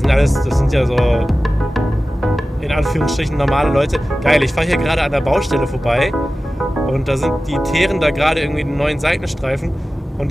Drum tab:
SD |------r--r-r---r|------r--r--r-r-|----------------|----------------|
BD |o--o--o-o-------|----------------|----------------|----------------|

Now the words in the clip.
sind alles, das sind ja so in Anführungsstrichen normale Leute. Geil, ich fahre hier gerade an der Baustelle vorbei und da sind die teeren da gerade irgendwie einen neuen Seitenstreifen und